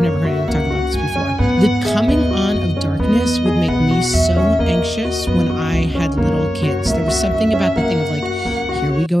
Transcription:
0.00 0.45 F#2 medium
0.00 0.27 C#5 medium
0.25 0.38 F#4 medium
0.25 0.50 E5 medium
0.48 0.90 C#2 medium
0.48 0.61 A#3 medium
0.48 0.94 F#5 medium
0.70 0.97 F#4 medium
0.94 1.35 F#2 medium
0.94 1.37 G#5 medium
1.16 1.29 C#4 medium
1.39 2.04 G#2 medium
1.39 1.65 B3 medium
1.39 1.88 F#5 medium
1.85 1.98 G#4 medium
1.85 2.11 E5 medium
2.08 2.50 D#2 medium
2.08 2.21 B3 medium
2.08 2.77 D#5 medium
2.31 2.57 F#4 medium
2.53 2.95 F#2 medium
2.77 2.90 C#4 medium
2.99 3.64 E2 medium
2.99 3.26 B3 medium
2.99 3.70 D#5 medium
3.46 3.59 G#4 medium
3.68 4.10 B1 medium
3.68 3.81 B3 medium
3.68 4.16 F#5 medium
3.91 4.17 F#4 medium
4.14 4.55 E2 medium
4.14 4.61 E5 medium
4.37 4.49 C#4 medium
4.59 5.23 D#2 medium
4.59 4.85 A#3 medium
4.59 5.95 D#5 medium
5.05 5.18 F#4 medium
5.27 5.69 F#2 medium
5.27 5.40 B3 medium
5.50 5.76 F#4 medium
5.72 6.14 C#2 medium
5.95 6.08 C#4 medium
6.17 6.81 F#2 medium
6.17 6.43 A#3 medium
6.17 6.88 C#5 medium
6.63 6.76 F#4 medium
6.85 7.27 C#2 medium
6.85 6.98 A#3 medium
6.85 7.31 E5 medium
7.08 7.34 F#4 medium
7.31 7.72 F#2 medium
7.31 7.79 E5 medium
7.53 7.66 C#4 medium
7.76 8.41 F#2 medium
7.76 8.02 A#3 medium
7.76 8.92 F#5 medium
8.23 8.36 F#4 medium
8.45 8.88 C#2 medium
8.45 8.59 A#3 medium
8.69 8.95 F#4 medium
8.92 9.06 C#5 medium

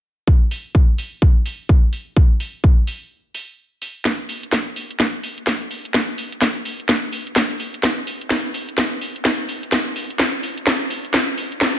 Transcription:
0.28 kick loud
0.51 open hi-hat medium
0.75 kick loud
0.98 open hi-hat medium
1.22 kick loud
1.46 open hi-hat medium
1.69 kick loud
1.93 open hi-hat medium
2.17 kick loud
2.40 open hi-hat medium
2.64 kick loud
2.87 open hi-hat medium
3.35 open hi-hat loud
3.82 open hi-hat medium
4.05 kick loud
4.05 snare soft
4.05 closed hi-hat medium
4.29 open hi-hat medium
4.43 closed hi-hat soft
4.53 kick loud
4.53 snare soft
4.53 closed hi-hat medium
4.76 open hi-hat medium
4.91 closed hi-hat medium
5.00 kick loud
5.00 snare soft
5.00 closed hi-hat medium
5.23 open hi-hat medium
5.38 closed hi-hat medium
5.47 kick loud
5.47 snare soft
5.47 closed hi-hat medium
5.62 closed hi-hat soft
5.71 open hi-hat medium
5.85 closed hi-hat medium
5.94 kick loud
5.94 snare medium
5.94 closed hi-hat medium
6.18 open hi-hat loud
6.32 closed hi-hat medium
6.42 kick loud
6.42 snare medium
6.42 closed hi-hat medium
6.65 open hi-hat medium
6.80 closed hi-hat soft
6.89 kick loud
6.89 snare medium
6.89 closed hi-hat medium
7.13 open hi-hat loud
7.27 closed hi-hat soft
7.36 kick loud
7.36 snare medium
7.36 closed hi-hat medium
7.51 closed hi-hat soft
7.60 open hi-hat medium
7.74 closed hi-hat soft
7.83 kick loud
7.83 snare medium
7.83 closed hi-hat medium
8.07 open hi-hat loud
8.21 closed hi-hat soft
8.31 kick loud
8.31 snare medium
8.31 closed hi-hat medium
8.54 open hi-hat loud
8.69 closed hi-hat soft
8.78 kick loud
8.78 snare medium
8.78 closed hi-hat medium
9.01 open hi-hat loud
9.16 closed hi-hat soft
9.25 kick loud
9.25 snare medium
9.25 closed hi-hat medium
9.39 closed hi-hat soft
9.49 open hi-hat medium
9.63 closed hi-hat soft
9.72 kick loud
9.72 snare medium
9.72 closed hi-hat medium
9.96 open hi-hat loud
10.10 closed hi-hat soft
10.20 kick loud
10.20 snare medium
10.20 closed hi-hat medium
10.43 open hi-hat medium
10.58 closed hi-hat soft
10.67 kick loud
10.67 snare medium
10.67 closed hi-hat medium
10.81 closed hi-hat soft
10.90 open hi-hat loud
11.05 closed hi-hat soft
11.14 kick loud
11.14 snare medium
11.14 closed hi-hat medium
11.28 closed hi-hat soft
11.38 open hi-hat medium
11.52 closed hi-hat soft
11.61 kick loud
11.61 snare medium
11.61 closed hi-hat medium

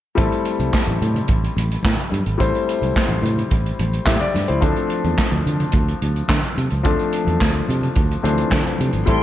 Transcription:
0.15 0.27 A1 loud
0.15 2.35 G3 medium
0.15 2.35 A3 medium
0.15 2.36 C4 medium
0.15 2.36 E4 medium
0.15 2.36 A4 medium
0.15 kick loud
0.15 closed hi-hat medium
0.31 closed hi-hat soft
0.31 muted conga soft
0.45 closed hi-hat medium
0.59 0.69 C2 medium
0.59 closed hi-hat soft
0.59 high conga medium
0.74 kick loud
0.74 snare medium
0.74 clap medium
0.86 0.97 A1 medium
0.86 closed hi-hat soft
0.86 muted conga soft
0.86 high conga medium
1.01 1.20 A2 medium
1.01 closed hi-hat medium
1.01 high conga soft
1.01 low conga medium
1.14 closed hi-hat soft
1.14 low conga medium
1.28 1.48 A1 medium
1.28 kick loud
1.28 closed hi-hat medium
1.28 muted conga soft
1.44 closed hi-hat soft
1.56 1.76 A1 medium
1.56 closed hi-hat medium
1.56 high conga medium
1.71 closed hi-hat soft
1.83 1.94 A2 medium
1.83 kick loud
1.83 snare loud
1.83 clap medium
1.83 muted conga soft
1.83 high conga medium
1.97 closed hi-hat soft
1.97 low conga medium
2.10 2.22 G2 medium
2.10 closed hi-hat medium
2.10 high conga medium
2.26 2.36 G#1 medium
2.26 closed hi-hat soft
2.38 2.50 A1 loud
2.38 4.57 G3 medium
2.38 4.58 A3 medium
2.38 4.58 C4 medium
2.38 3.76 E4 medium
2.38 3.77 C5 medium
2.38 kick medium
2.38 closed hi-hat medium
2.53 closed hi-hat soft
2.53 muted conga soft
2.69 closed hi-hat medium
2.81 2.91 C2 medium
2.81 closed hi-hat soft
2.81 high conga medium
2.96 kick medium
2.96 snare medium
2.96 clap medium
3.08 3.19 A1 medium
3.08 closed hi-hat soft
3.08 muted conga soft
3.08 high conga medium
3.22 3.42 A2 medium
3.22 closed hi-hat medium
3.22 high conga medium
3.22 low conga medium
3.36 closed hi-hat soft
3.36 low conga medium
3.50 3.71 A1 medium
3.50 kick loud
3.50 closed hi-hat medium
3.50 muted conga soft
3.66 closed hi-hat soft
3.79 3.98 A1 medium
3.79 closed hi-hat medium
3.79 high conga medium
3.93 closed hi-hat soft
4.05 4.17 A2 loud
4.05 4.21 G4 soft
4.05 4.20 E5 soft
4.05 kick loud
4.05 snare loud
4.05 clap medium
4.05 muted conga soft
4.05 high conga medium
4.20 4.47 D5 medium
4.20 closed hi-hat soft
4.20 muted conga soft
4.20 low conga medium
4.34 4.45 G2 medium
4.34 snare soft
4.34 closed hi-hat medium
4.34 high conga medium
4.48 4.59 C#2 medium
4.48 4.75 E4 medium
4.48 4.75 C5 medium
4.48 closed hi-hat soft
4.61 4.72 D2 loud
4.61 6.80 F3 medium
4.61 6.81 A3 medium
4.61 6.81 C4 medium
4.61 6.81 D4 medium
4.61 6.82 A4 medium
4.61 kick loud
4.61 closed hi-hat medium
4.61 muted conga soft
4.76 closed hi-hat soft
4.90 closed hi-hat medium
5.04 5.14 E2 medium
5.04 closed hi-hat soft
5.04 high conga medium
5.18 kick loud
5.18 snare medium
5.18 clap medium
5.30 5.42 D2 medium
5.30 closed hi-hat soft
5.30 muted conga soft
5.30 high conga medium
5.46 5.65 D3 medium
5.46 closed hi-hat medium
5.46 high conga medium
5.46 low conga medium
5.60 closed hi-hat soft
5.60 low conga medium
5.72 5.93 D2 medium
5.72 kick loud
5.72 closed hi-hat medium
5.88 closed hi-hat soft
6.02 6.21 D2 medium
6.02 closed hi-hat medium
6.02 high conga medium
6.16 closed hi-hat soft
6.28 6.39 D3 loud
6.28 kick loud
6.28 snare loud
6.28 clap medium
6.28 high conga medium
6.41 closed hi-hat soft
6.41 low conga medium
6.55 6.67 C3 medium
6.55 closed hi-hat medium
6.55 high conga medium
6.70 6.85 C#2 medium
6.70 closed hi-hat soft
6.83 6.95 D2 loud
6.83 8.20 F3 medium
6.83 8.21 A3 medium
6.83 8.21 C4 medium
6.83 8.21 D4 medium
6.83 8.22 A4 medium
6.83 kick loud
6.83 closed hi-hat medium
6.83 muted conga soft
6.98 closed hi-hat soft
6.98 muted conga soft
7.13 closed hi-hat medium
7.25 7.36 E2 medium
7.25 closed hi-hat soft
7.25 high conga medium
7.41 7.60 D2 medium
7.41 kick medium
7.41 snare medium
7.41 clap medium
7.53 closed hi-hat soft
7.53 muted conga soft
7.53 high conga medium
7.68 7.88 C3 medium
7.68 closed hi-hat medium
7.68 high conga medium
7.68 low conga medium
7.81 closed hi-hat soft
7.81 low conga medium
7.95 8.15 D2 medium
7.95 kick loud
7.95 closed hi-hat medium
7.95 muted conga soft
8.09 closed hi-hat soft
8.09 muted conga soft
8.23 8.43 D2 medium
8.23 8.30 E3 soft
8.23 9.05 A3 soft
8.23 9.06 C4 soft
8.23 9.07 D4 medium
8.23 9.07 C5 medium
8.23 closed hi-hat medium
8.23 high conga medium
8.29 9.10 F3 medium
8.38 closed hi-hat soft
8.50 8.61 D3 medium
8.50 kick loud
8.50 snare loud
8.50 clap medium
8.50 muted conga soft
8.50 high conga medium
8.65 closed hi-hat soft
8.65 muted conga soft
8.65 low conga medium
8.79 8.89 C3 medium
8.79 closed hi-hat medium
8.79 high conga medium
8.93 9.03 G#1 medium
8.93 closed hi-hat soft
9.06 9.17 A1 loud
9.06 9.22 G3 medium
9.06 9.22 A3 medium
9.06 9.22 C4 medium
9.06 9.22 E4 medium
9.06 9.22 A4 medium
9.06 9.22 G5 medium
9.06 9.22 C6 medium
9.06 kick loud
9.06 closed hi-hat medium

